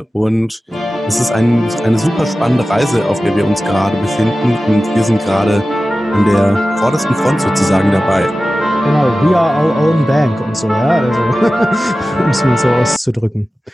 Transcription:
0.71 D2 D3 F3 F4 D5
0.93 A3 D4 A4
1.14 F3 F4 D5
1.34 A3 D4 A4
1.55 F3 F4 D5
1.75 A3 D4 A4
1.95 E3 E4 G4
2.15 G3 D4 A#4
2.36 E3 E4 G4
2.57 G3 D4 A#4
2.77 E3 E4 G4
2.98 G3 D4 A#4
3.18 D2 D3 F3 F4
3.22 D5
3.39 A3 D4 A4
3.60 F3 F4 D5
3.80 A3 D4 A4
4.01 F3 F4 D5
4.21 A3 D4 A4
4.42 F3 F4 D5
4.63 A3 D4 A4
4.83 F3 F4 D5
5.06 A3 D4 A4
5.26 F3 F4 D5
5.48 A3 D4 A4
5.69 D2 D3 F3 A3 D4 A4
5.80 A3
5.90 A3 D4 A#4
6.02 A3
6.12 A3 E4 C5
6.22 A3
6.33 A3 F4 D5
6.44 A3
6.54 A3 A4 F5
6.66 A3
6.75 A3 E4 C5
6.87 A3
6.96 C#2 E3 G3 E4 C#5
7.07 A3
7.17 G3 C#4 A4
7.27 A3 D4 A#4
7.37 G3 C#4 A4
7.49 A3
7.60 G3
7.70 A3
7.80 G3
7.90 A3
8.01 G3
8.12 A3
8.18 D2 D3 F3 A3 D4 A4
8.32 A3
8.39 A3 D4 A#4
8.51 A3
8.61 A3 E4 C5
8.71 A3
8.80 A3 F4 D5
8.90 A3 G4 E5
9.00 G1 G2 F3 G3 F4 D5
9.12 A#3
9.21 G3 E4 C5
9.33 A#3
9.42 A1 A2 E3 A3 E4 C#5
9.55 A3
9.65 A3
9.75 A3
9.86 A3
9.97 A3
10.07 A3
10.17 A3
10.29 A3
10.38 A3
10.50 A3
10.59 A3
10.69 D2 D3 F3 A3 D4 A4
10.81 A3
10.90 A3 D4 A#4
11.03 A3
11.10 A3 E4 C5
11.23 A3
11.32 A3 F4 D5
11.43 A3
11.53 A3 A4 F5
11.64 A3
11.74 A3 E4 C5
11.84 A3
11.94 C#2 E3 G3 A3 E4 C#5
12.07 A3
12.15 G3 C#4 A4
12.27 A3 D4 A#4
12.37 G3 C#4 A4
12.46 A3
12.57 G3
12.68 A3
12.78 G3
12.89 A3

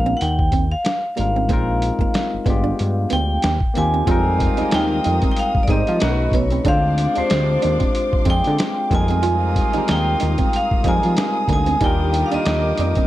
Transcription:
Already playing: A#1 G#3 B3 D4 F4 A#4 F5
0.06 C4
0.17 F#5
0.21 D#2 G5, closed hi-hat
0.39 kick
0.52 C4, kick, closed hi-hat
0.71 F5
0.85 muted hollow-body jazz guitar stroke, snare, closed hi-hat
1.16 G#1 G3 A#3 D4 D#4 F4 F5, closed hi-hat
1.20 A#4
1.36 C4
1.49 A#1 G#3 A#3 C4 D#4 F4, kick, closed hi-hat
1.53 A#4
1.82 muted hollow-body jazz guitar stroke, closed hi-hat
1.99 G1 A#3, kick
2.14 muted hollow-body jazz guitar stroke, snare, closed hi-hat
2.34 G1
2.45 G1 G#3 B3 D4 F4, kick, closed hi-hat
2.50 G4
2.64 D4
2.79 G2, closed hi-hat
3.10 D2 B3 G5, closed hi-hat
3.42 D#2, muted hollow-body jazz guitar stroke, snare, closed hi-hat
3.60 kick
3.74 D#2 A#3 C4 D#4 F4 G#5, closed hi-hat
3.79 G4
3.94 C4
4.05 F2 C3 G#3 A#3 C4 D#4 F4 A#4 F5 A#5 D#6, kick, closed hi-hat
4.10 G3 A#4
4.40 muted hollow-body jazz guitar stroke, kick, closed hi-hat
4.57 D#2 G3 C4 D#4 G4, closed hi-hat
4.62 G#3 A#4
4.71 D#2 G5, muted hollow-body jazz guitar stroke, snare, closed hi-hat
5.04 F2 D#4, closed hi-hat
5.22 C4, kick, closed hi-hat
5.31 G5
5.37 F5, closed hi-hat
5.55 kick
5.63 D5
5.68 G#2 G#3 C4 D#4 G4 D#5, kick, closed hi-hat
5.72 C5
5.87 F3, closed hi-hat
5.99 B1 D#3 A3 C#4 D#4 F#4 A4 D#5 B5 C#6, muted hollow-body jazz guitar stroke, snare, closed hi-hat
6.05 A#4
6.11 B4
6.32 B1 B3 C#5, kick, closed hi-hat
6.50 C4, closed hi-hat
6.64 D2 G#2 F3 G#3 C4 D4 F4 F5 C6 D6, kick, closed hi-hat
6.69 C5
6.98 muted hollow-body jazz guitar stroke, closed hi-hat
7.14 D2 G#3 C4 D4 F4, closed hi-hat
7.18 G4 C5
7.30 D2, muted hollow-body jazz guitar stroke, snare, closed hi-hat
7.62 D#2 D4, closed hi-hat
7.80 C4, kick, closed hi-hat
7.95 closed hi-hat
8.13 kick
8.25 F2 G#3 C4 D4 F4, kick, closed hi-hat
8.30 G#4 G5
8.44 D3, closed hi-hat
8.59 muted hollow-body jazz guitar stroke, snare, closed hi-hat
8.90 F2 C3 G3 G#3 A#3 C4 D#4 F4 F5 A#5 D#6, kick, closed hi-hat
8.94 A#4 G#5
9.08 C4, closed hi-hat
9.23 F4, closed hi-hat
9.56 muted hollow-body jazz guitar stroke, kick, closed hi-hat
9.73 D#2 G3 C4 D#4 G4, closed hi-hat
9.78 G#3 A#4
9.88 D#2 G5, muted hollow-body jazz guitar stroke, snare, closed hi-hat
10.20 D#2 D#4, closed hi-hat
10.38 C4, kick, closed hi-hat
10.53 F5, closed hi-hat
10.71 kick
10.83 F2 G3 G#3 C4 D#4, kick, closed hi-hat
10.88 A#4 G#5
11.03 F3, closed hi-hat
11.17 muted hollow-body jazz guitar stroke, snare, closed hi-hat
11.48 D2 A#3, kick, closed hi-hat
11.53 G#5
11.66 C4, closed hi-hat
11.81 D#2 D3 D#3 G3 D4 D#4 F4 G4 A#4 G5 D6, kick, closed hi-hat
11.85 A#4
12.13 muted hollow-body jazz guitar stroke, closed hi-hat
12.26 F5
12.31 D#2 D#3 G3 A#3 D4 F4 D#5, closed hi-hat
12.36 A#4
12.46 D#2, muted hollow-body jazz guitar stroke, snare, closed hi-hat
12.78 F2 D4, closed hi-hat
12.95 C4, kick, closed hi-hat

